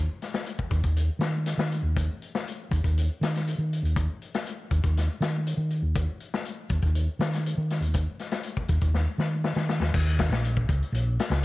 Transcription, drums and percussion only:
0.22 snare soft
0.22 closed hi-hat medium
0.34 snare medium
0.34 closed hi-hat soft
0.46 closed hi-hat medium
0.59 kick medium
0.70 kick medium
0.70 closed hi-hat soft
0.84 kick medium
0.84 closed hi-hat soft
0.96 closed hi-hat medium
1.20 snare medium
1.20 closed hi-hat soft
1.46 snare soft
1.46 closed hi-hat medium
1.59 snare medium
1.72 closed hi-hat soft
1.97 kick medium
1.97 closed hi-hat medium
2.22 closed hi-hat soft
2.35 snare medium
2.48 closed hi-hat medium
2.72 kick medium
2.72 closed hi-hat soft
2.84 kick medium
2.84 closed hi-hat soft
2.98 closed hi-hat medium
3.23 snare medium
3.23 closed hi-hat medium
3.35 snare soft
3.35 closed hi-hat soft
3.47 closed hi-hat medium
3.73 closed hi-hat soft
3.85 closed hi-hat soft
3.96 kick medium
3.96 closed hi-hat medium
4.22 closed hi-hat soft
4.34 snare medium
4.34 closed hi-hat soft
4.46 closed hi-hat medium
4.71 kick medium
4.71 closed hi-hat soft
4.84 kick medium
4.84 closed hi-hat soft
4.97 snare soft
4.97 closed hi-hat medium
5.22 snare medium
5.22 closed hi-hat soft
5.47 closed hi-hat medium
5.70 closed hi-hat soft
5.95 kick medium
5.95 closed hi-hat medium
6.20 closed hi-hat soft
6.34 snare medium
6.45 closed hi-hat medium
6.69 kick medium
6.69 closed hi-hat soft
6.82 kick medium
6.82 closed hi-hat soft
6.95 closed hi-hat medium
7.20 snare medium
7.20 closed hi-hat soft
7.33 snare soft
7.33 closed hi-hat medium
7.46 closed hi-hat medium
7.70 snare soft
7.70 closed hi-hat soft
7.82 closed hi-hat soft
7.94 kick medium
7.94 closed hi-hat medium
8.19 snare soft
8.19 closed hi-hat soft
8.31 snare medium
8.31 closed hi-hat soft
8.43 closed hi-hat medium
8.57 kick medium
8.68 kick medium
8.68 closed hi-hat soft
8.81 kick medium
8.81 closed hi-hat soft
8.94 snare soft
9.19 snare soft
9.44 snare medium
9.56 snare medium
9.69 snare medium
9.82 snare medium
9.94 kick medium
9.94 crash medium
10.08 closed hi-hat soft
10.19 kick medium
10.19 snare medium
10.19 closed hi-hat soft
10.32 snare medium
10.44 closed hi-hat medium
10.57 kick medium
10.69 kick medium
10.69 closed hi-hat soft
10.82 closed hi-hat soft
10.94 closed hi-hat medium
11.19 snare medium
11.19 closed hi-hat medium
11.31 snare medium
11.31 closed hi-hat soft

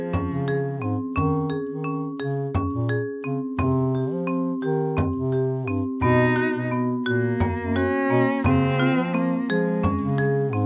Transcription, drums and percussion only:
0.14 frame drum medium
0.48 frame drum soft
1.17 frame drum medium
1.51 frame drum soft
2.54 frame drum medium
2.89 frame drum soft
3.59 frame drum medium
4.98 frame drum medium
5.67 frame drum soft
6.01 frame drum soft
6.36 frame drum soft
7.40 frame drum medium
7.75 frame drum soft
8.44 frame drum medium
8.79 frame drum soft
9.84 frame drum medium
10.18 frame drum soft

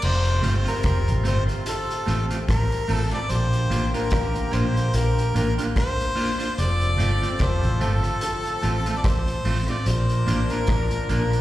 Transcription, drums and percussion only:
0.02 crash loud
0.25 closed hi-hat soft
0.43 closed hi-hat medium
0.66 closed hi-hat medium
0.83 kick loud
0.83 cross-stick loud
0.83 closed hi-hat medium
1.08 closed hi-hat medium
1.25 closed hi-hat medium
1.49 closed hi-hat medium
1.66 closed hi-hat loud
1.91 closed hi-hat medium
2.08 closed hi-hat medium
2.30 closed hi-hat medium
2.49 kick loud
2.49 cross-stick loud
2.49 closed hi-hat loud
2.72 closed hi-hat medium
2.89 open hi-hat medium
3.11 closed hi-hat medium
3.29 closed hi-hat medium
3.53 closed hi-hat soft
3.71 closed hi-hat medium
3.94 closed hi-hat medium
4.10 kick loud
4.10 cross-stick loud
4.10 closed hi-hat medium
4.35 closed hi-hat medium
4.53 closed hi-hat medium
4.77 closed hi-hat medium
4.93 closed hi-hat loud
5.19 closed hi-hat medium
5.36 closed hi-hat medium
5.58 closed hi-hat medium
5.76 kick loud
5.76 cross-stick loud
5.76 closed hi-hat loud
6.00 closed hi-hat soft
6.17 open hi-hat medium
6.40 closed hi-hat medium
6.58 closed hi-hat medium
6.81 closed hi-hat soft
6.99 closed hi-hat medium
7.23 closed hi-hat medium
7.39 kick loud
7.39 cross-stick loud
7.39 closed hi-hat medium
7.63 closed hi-hat medium
7.81 closed hi-hat medium
8.04 closed hi-hat soft
8.21 closed hi-hat loud
8.45 closed hi-hat soft
8.63 closed hi-hat medium
8.86 closed hi-hat medium
9.04 kick loud
9.04 cross-stick loud
9.04 closed hi-hat loud
9.27 closed hi-hat medium
9.45 open hi-hat medium
9.68 closed hi-hat medium
9.86 closed hi-hat medium
10.09 closed hi-hat soft
10.28 closed hi-hat medium
10.50 closed hi-hat soft
10.67 kick loud
10.67 cross-stick loud
10.67 closed hi-hat medium
10.91 closed hi-hat medium
11.09 closed hi-hat medium
11.33 closed hi-hat soft

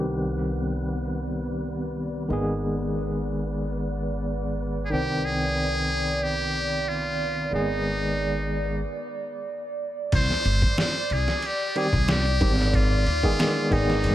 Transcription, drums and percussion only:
10.12 kick loud
10.12 crash medium
10.12 ride medium
10.30 snare soft
10.45 ride medium
10.62 kick loud
10.78 snare loud
10.78 ride medium
11.10 ride medium
11.28 snare medium
11.42 ride medium
11.76 ride medium
11.93 kick loud
12.08 snare loud
12.08 ride medium
12.25 ride soft
12.41 kick medium
12.41 ride medium
12.59 snare soft
12.74 kick loud
12.74 ride medium
13.07 ride medium
13.23 kick loud
13.39 snare loud
13.39 ride medium
13.71 kick medium
13.71 ride medium
13.90 snare soft
14.04 ride medium

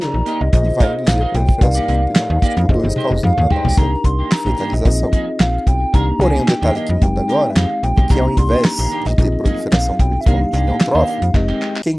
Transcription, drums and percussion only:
0.00 snare loud
0.26 closed hi-hat medium
0.53 kick medium
0.53 closed hi-hat medium
0.80 kick loud
0.80 closed hi-hat medium
1.07 snare loud
1.07 clap medium
1.07 closed hi-hat medium
1.34 closed hi-hat medium
1.49 kick loud
1.61 kick loud
1.61 closed hi-hat medium
1.88 closed hi-hat medium
2.15 snare loud
2.15 clap medium
2.15 closed hi-hat loud
2.42 kick medium
2.42 closed hi-hat medium
2.57 closed hi-hat medium
2.69 kick loud
2.69 high tom medium
2.84 high tom soft
2.96 mid tom medium
3.10 mid tom medium
3.23 mid tom medium
3.38 mid tom medium
3.50 floor tom loud
3.65 floor tom medium
3.78 kick loud
3.78 closed hi-hat medium
4.04 kick medium
4.04 closed hi-hat medium
4.31 snare loud
4.31 clap medium
4.31 closed hi-hat medium
4.59 closed hi-hat medium
4.85 kick loud
4.85 closed hi-hat medium
5.13 kick medium
5.13 closed hi-hat medium
5.40 snare loud
5.40 clap medium
5.40 closed hi-hat medium
5.67 kick medium
5.67 closed hi-hat medium
5.94 kick loud
5.94 closed hi-hat medium
6.21 closed hi-hat medium
6.48 snare loud
6.48 clap medium
6.48 closed hi-hat medium
6.75 closed hi-hat medium
7.02 kick medium
7.02 closed hi-hat medium
7.29 closed hi-hat medium
7.56 snare loud
7.56 clap medium
7.56 closed hi-hat medium
7.83 closed hi-hat medium
7.98 kick medium
8.10 kick loud
8.10 closed hi-hat medium
8.37 kick medium
8.37 closed hi-hat medium
8.64 snare loud
8.64 clap medium
8.64 closed hi-hat medium
8.91 closed hi-hat medium
9.06 closed hi-hat soft
9.18 kick loud
9.18 closed hi-hat medium
9.45 kick medium
9.45 closed hi-hat medium
9.72 snare loud
9.72 clap loud
9.72 closed hi-hat medium
9.99 kick medium
9.99 closed hi-hat medium
10.26 kick loud
10.26 closed hi-hat medium
10.53 closed hi-hat medium
10.80 snare loud
10.80 clap medium
10.80 closed hi-hat medium
11.07 closed hi-hat medium
11.22 closed hi-hat medium
11.34 kick medium
11.34 clap soft
11.49 clap soft
11.62 clap medium
11.76 clap medium

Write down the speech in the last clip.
1 e vai induzir a proliferação de pneumose tipo 2, causando a nossa fetalização. Porém, o detalhe que muda agora é que ao invés de ter proliferação principalmente de neutrófilo, quem